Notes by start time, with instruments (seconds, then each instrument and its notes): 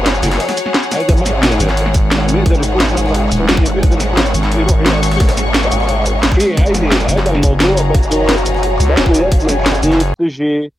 Already playing: wobble bass F#1, ambient pad F#4 C#5 G#5, string section G#4 C#5 F#5 A#5
0.06 snare, closed hi-hat
0.14 shaker
0.23 fm bass F#1, snare, closed hi-hat, shaker
0.32 snare, closed hi-hat
0.40 snare, closed hi-hat
0.49 snare, closed hi-hat, shaker
0.57 closed hi-hat, shaker
0.66 snare
0.74 snare, closed hi-hat
0.83 shaker
0.92 snare, closed hi-hat, shaker
1.00 closed hi-hat
1.09 wobble bass G#1, ambient pad G#3 D#4 A#4, kick, closed hi-hat
1.17 shaker
1.26 snare, closed hi-hat, shaker
1.43 snare, closed hi-hat
1.52 closed hi-hat, shaker
1.60 fm bass G#1, closed hi-hat, shaker
1.69 snare, closed hi-hat
1.77 closed hi-hat
1.86 snare
1.94 kick, closed hi-hat, shaker
2.12 snare, closed hi-hat
2.20 snare
2.29 closed hi-hat, shaker
2.46 wobble bass G#1, kick, closed hi-hat
2.54 shaker
2.63 closed hi-hat, shaker
2.80 snare, closed hi-hat
2.89 shaker
2.97 wobble bass G#1, closed hi-hat, shaker
3.06 snare
3.14 closed hi-hat
3.32 fm bass D#1, closed hi-hat, shaker
3.49 wobble bass F#1, snare, closed hi-hat
3.57 kick, snare
3.66 closed hi-hat, shaker
3.83 wobble bass G#1, ambient pad C#4, string section C#6, kick, closed hi-hat
3.92 shaker
4.00 snare, closed hi-hat, shaker
4.17 snare, closed hi-hat
4.26 closed hi-hat, shaker
4.34 fm bass G#1, closed hi-hat, shaker
4.43 snare, closed hi-hat
4.52 closed hi-hat
4.69 kick, closed hi-hat, shaker
4.86 snare, closed hi-hat
4.94 snare
5.03 snare, closed hi-hat, shaker
5.12 snare, closed hi-hat
5.20 wobble bass G#1, kick, snare, closed hi-hat
5.29 snare, closed hi-hat, shaker
5.37 snare, closed hi-hat, shaker
5.54 snare, closed hi-hat
5.63 shaker
5.72 wobble bass G#1, closed hi-hat, shaker
5.80 snare
5.89 closed hi-hat
6.06 closed hi-hat, shaker
6.23 wobble bass G#1, snare, closed hi-hat
6.32 kick, snare
6.40 snare, closed hi-hat, shaker
6.57 wobble bass F#1, ambient pad F#4 C#5 G#5, string section G#4, kick, closed hi-hat
6.66 string section C#5, shaker
6.74 snare, closed hi-hat, shaker
6.92 snare, closed hi-hat
7.00 string section A#5, closed hi-hat, shaker
7.09 fm bass F#1, closed hi-hat, shaker
7.17 snare, closed hi-hat
7.26 closed hi-hat
7.35 snare
7.43 kick, closed hi-hat, shaker
7.60 snare, closed hi-hat
7.69 snare
7.77 closed hi-hat, shaker
7.94 wobble bass F#1, kick, closed hi-hat
8.03 shaker
8.12 closed hi-hat, shaker
8.29 snare, closed hi-hat
8.37 shaker
8.46 wobble bass F#1, closed hi-hat, shaker
8.54 snare
8.63 closed hi-hat
8.80 fm bass C#2, closed hi-hat, shaker
8.97 wobble bass E1, snare, closed hi-hat
9.06 kick, snare
9.14 closed hi-hat, shaker
9.32 wobble bass F#1, kick, closed hi-hat
9.40 shaker
9.49 snare, closed hi-hat, shaker
9.66 snare, closed hi-hat
9.74 closed hi-hat, shaker
9.81 fm bass F#1, string section G#5, closed hi-hat, shaker
9.92 snare, closed hi-hat
10.00 closed hi-hat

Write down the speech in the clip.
رقيب عليه. هيدا ما بقى إنه نازح. اللي عم يقدر يفوت مرة على سوريا بيقدر يفوت يروح يقعد فيها. بقى في هيدي هيدا الموضوع بده بده يد من حديد تجي